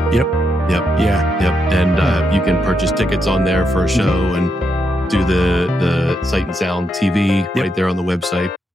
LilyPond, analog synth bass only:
\new Staff \with { instrumentName = "Analog synth bass" } { \clef bass \time 4/4 \key f \dorian \tempo 4 = 112 ees,8 ees,4 ees,4 ees,4 ees,8~ | ees,8 aes,,4 aes,,4 c,4 c,8 | r8 c,4 c,4 c4 c,8 | r1 | }